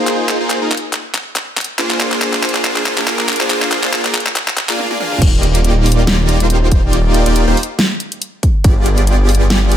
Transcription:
Already playing: A#3 D#4 F4 G#4 C5
0.07 clap, closed hi-hat
0.29 clap, closed hi-hat
0.40 A#3 D#4 F4 G#4 C5
0.50 clap, closed hi-hat
0.62 A#3 D#4 F4 G#4 A#4
0.72 clap, closed hi-hat
0.77 closed hi-hat
0.93 clap, closed hi-hat
1.14 clap, closed hi-hat
1.36 clap, closed hi-hat
1.57 clap, closed hi-hat
1.61 closed hi-hat
1.64 closed hi-hat
1.79 A#3 D4 F4 G#4 C5, clap, closed hi-hat
1.90 clap
2.00 clap, closed hi-hat
2.12 clap
2.22 clap, closed hi-hat
2.33 clap
2.43 clap, closed hi-hat
2.49 closed hi-hat
2.55 clap
2.65 clap, closed hi-hat
2.76 clap
2.86 clap, closed hi-hat
2.98 A#3 D4 F4 G#4 A#4, clap
3.07 clap, closed hi-hat
3.19 clap
3.29 clap, closed hi-hat
3.33 closed hi-hat
3.36 closed hi-hat
3.40 A#3 D4 F4 G#4 C5, clap
3.50 clap, closed hi-hat
3.62 clap
3.72 clap, closed hi-hat
3.83 A#3 D4 F4 G#4 C5, clap
3.93 clap, closed hi-hat
4.05 A#3 D4 F4 G#4 A#4, clap
4.14 clap, closed hi-hat
4.20 closed hi-hat
4.26 clap
4.36 clap, closed hi-hat
4.48 clap
4.57 clap, closed hi-hat
4.69 A#3 D4 F4 G#4 F5, clap
4.79 high tom
4.90 A#3 D4 F4 G#4 D5, high tom
5.00 A#3 D4 F4 G#4 F5, mid tom
5.12 mid tom
5.22 D#1 A#3 D#4 F4 G4 D5, kick, closed hi-hat, crash, ride
5.43 closed hi-hat
5.55 closed hi-hat
5.65 closed hi-hat
5.86 open hi-hat
5.92 closed hi-hat
6.07 snare, closed hi-hat, ride
6.29 closed hi-hat
6.40 D#1 A#3 D#4 F4 G4 C5, closed hi-hat
6.50 closed hi-hat
6.72 kick, closed hi-hat
6.83 D#1 A#3 D#4 F4 G4 D5
6.93 closed hi-hat, ride
7.14 closed hi-hat
7.26 D#1 A#3 D#4 F4 G4 D5, closed hi-hat
7.36 closed hi-hat
7.48 D#1 A#3 D#4 F4 G4 C5
7.57 open hi-hat
7.63 closed hi-hat
7.79 snare, closed hi-hat, ride
8.00 closed hi-hat
8.12 closed hi-hat
8.22 closed hi-hat
8.43 kick, closed hi-hat
8.64 G1 B3 F4 G4 G#4 D5, kick, closed hi-hat, ride
8.86 closed hi-hat
8.98 closed hi-hat
9.07 closed hi-hat
9.29 open hi-hat
9.35 closed hi-hat
9.50 snare, closed hi-hat, ride
9.72 closed hi-hat

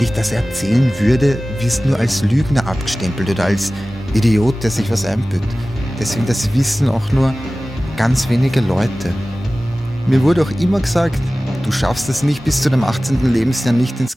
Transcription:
Already playing: C3 G3 C4 C5
0.04 G#1 G#2, kick, open hi-hat
0.37 F1 F2, kick
0.71 snare, open hi-hat
1.05 A#1 A#2, kick
1.39 open hi-hat
1.72 G1 G2, kick
2.06 snare, open hi-hat
2.40 A#1 A#2, kick
2.72 C1 C2 C3 G3 D4, kick, crash
3.07 crash
3.40 G1 G2, snare, crash
3.75 crash
4.08 A#1 A#2, kick, crash
4.43 crash
4.75 G1 G2, snare, crash
5.10 crash
5.43 A#1 A#2, kick, crash
5.76 C1 C2, kick, crash
6.09 snare, crash
6.43 G#1 G#2, kick, crash
6.77 crash
7.10 C2 C3, kick, crash
7.44 snare, crash
7.77 D#1 D#2, kick, crash
8.11 C1 C2 C4, kick, crash
8.44 crash
8.77 G1 G2, snare, crash
9.11 crash
9.44 A#1 A#2, kick, crash
9.78 crash
10.12 G1 G2, snare, crash
10.46 crash
10.79 A#1 A#2, kick, crash
11.13 C1 C2, kick, crash
11.46 snare, crash
11.80 D1 D2, kick, crash
12.14 crash
12.47 C1 C2, kick, crash
12.81 snare, crash
13.14 F1 F2, kick, crash
13.47 C2 C3 G3 D4

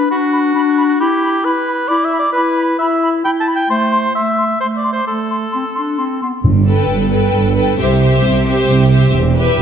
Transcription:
Already playing: B4
0.10 D4 F#4 B5
0.33 B5
0.54 D4 B5
0.78 B5
0.99 E4 G4 B5
1.23 B5
1.45 E4 B4 B5
1.68 B5
1.88 E4 D5 B5
2.05 E5
2.13 B5
2.19 D5
2.32 E4 B4 B5
2.58 B5
2.79 E4 E5 B5
3.03 B5
3.25 E4 G5 B5
3.40 A5
3.48 B5
3.56 G5
3.70 A3 C5 C6
3.92 C6
4.15 A3 E5 C6
4.38 C6
4.60 A3 C5 C6
4.77 D5
4.84 C6
4.93 C5
5.07 A3 A4 C6
5.31 C6
5.52 C4 C6
5.75 D4 C6
5.98 C4 C6
6.22 B3 C6
6.44 G1 G2
6.67 A4 B4 G5
6.88 G1 G2
7.11 A4 B4 G5
7.34 G1 G2
7.56 A4 B4 G5
7.79 C2 C3 G4 C5 E5
8.01 G4 C5 E5
8.24 C2 C3
8.47 G4 C5 E5
8.69 C2 C3
8.91 G4 C5 E5
9.13 E1 E2
9.37 G4 B4 E5

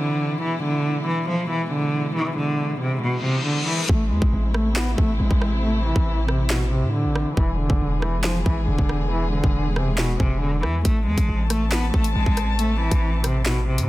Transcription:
Already playing: C3 E3 C4 E4, downlifter
0.00 D3
0.42 B2 E3 G#3
0.63 D3
1.07 E3
1.29 F3
1.50 E3
1.72 D3
2.15 E3
2.37 D3
2.81 C3
3.02 B2, reverse cymbal
3.24 C3
3.46 D3
3.67 E3
3.89 A1 C3 E3 A3 C4 E4, kick
4.11 E2 G#3
4.22 A1, kick
4.33 A1
4.54 A3, cross-stick
4.76 B3, snare, clap
4.98 A1 A3, kick
5.20 A1 G#3
5.31 A1, kick
5.42 cross-stick
5.63 A3
5.85 E3
5.96 A1, kick
6.28 C3, cross-stick
6.50 B2, snare, clap
6.72 C3
6.83 A2
6.94 D3
7.05 A1
7.16 cross-stick
7.37 E1 E3 G#3 B3 G#4, kick
7.59 D3
7.70 E1, kick
7.81 E1
8.02 E3, cross-stick
8.13 F1
8.24 F3, snare, clap
8.46 G#1 E3, kick
8.68 E1 D3
8.78 E1, kick
8.89 cross-stick
9.11 E3
9.33 D3
9.44 E1, kick
9.76 C3, cross-stick
9.98 B2, snare, clap
10.20 E1 C3, kick
10.42 D3
10.63 E2 E3, cross-stick
10.85 A1 A3 C4 A5, kick, closed hi-hat
11.07 E2 G#3
11.18 A1, kick, closed hi-hat
11.29 A1
11.50 A3, cross-stick, closed hi-hat
11.72 B3, snare, clap, closed hi-hat
11.94 A1 A3, kick
12.04 closed hi-hat
12.15 A1 G#3
12.26 A1, kick
12.37 cross-stick, closed hi-hat
12.59 A3, closed hi-hat
12.81 E3
12.91 A1, kick, closed hi-hat
13.24 C3, cross-stick, closed hi-hat
13.46 B2, snare, clap, closed hi-hat
13.68 C3
13.78 A2, closed hi-hat

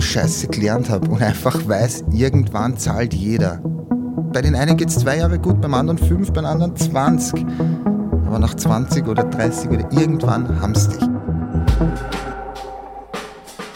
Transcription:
0.23 E3
0.49 E3
0.76 B3
1.02 E3
1.28 E2
1.55 E3
1.81 B2
2.07 E2
2.33 G#2
2.60 B3
2.86 E2
3.12 E2
3.39 E3
3.65 E3
3.91 B3
4.18 E3
4.44 E2
4.70 E3
4.97 B2
5.23 E2
5.49 G#2
5.75 B3
6.02 E2
6.28 E2
6.54 E3
6.81 E3
7.07 B3
7.33 E3
7.60 E3
7.86 G#3
8.12 E2
8.39 E2
8.65 E3
8.92 E3
9.18 B3
9.44 E3
9.70 E2
9.97 E3
10.23 B2
10.49 E2
10.76 G#2
11.02 B3
11.28 E2
11.54 E2
11.81 E3

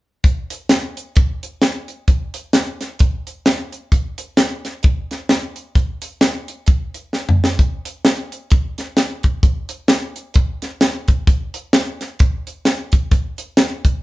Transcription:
0.24 kick, closed hi-hat
0.50 closed hi-hat
0.69 snare, closed hi-hat
0.97 closed hi-hat
1.16 kick, closed hi-hat
1.43 closed hi-hat
1.62 snare, closed hi-hat
1.88 closed hi-hat
2.08 kick, closed hi-hat
2.34 closed hi-hat
2.53 snare, closed hi-hat
2.81 snare, closed hi-hat
2.99 kick, closed hi-hat
3.27 closed hi-hat
3.46 snare, closed hi-hat
3.72 closed hi-hat
3.92 kick, closed hi-hat
4.18 closed hi-hat
4.37 snare, closed hi-hat
4.65 snare, closed hi-hat
4.83 kick, closed hi-hat
5.11 snare, closed hi-hat
5.29 snare, closed hi-hat
5.56 closed hi-hat
5.75 kick, closed hi-hat
6.02 closed hi-hat
6.21 snare, closed hi-hat
6.48 closed hi-hat
6.66 kick, closed hi-hat
6.94 closed hi-hat
7.13 snare
7.29 mid tom
7.44 snare
7.59 kick, closed hi-hat
7.85 closed hi-hat
8.05 snare, closed hi-hat
8.32 closed hi-hat
8.50 kick, closed hi-hat
8.78 snare, closed hi-hat
8.97 snare, closed hi-hat
9.23 kick, closed hi-hat
9.43 kick, closed hi-hat
9.69 closed hi-hat
9.88 snare, closed hi-hat
10.16 closed hi-hat
10.34 kick, closed hi-hat
10.62 snare, closed hi-hat
10.81 snare, closed hi-hat
11.08 kick, closed hi-hat
11.27 kick, closed hi-hat
11.54 closed hi-hat
11.73 snare, closed hi-hat
12.01 snare, closed hi-hat
12.19 kick, closed hi-hat
12.47 closed hi-hat
12.65 snare, closed hi-hat
12.92 kick, closed hi-hat
13.11 kick, closed hi-hat
13.38 closed hi-hat
13.57 snare, closed hi-hat
13.85 kick, closed hi-hat

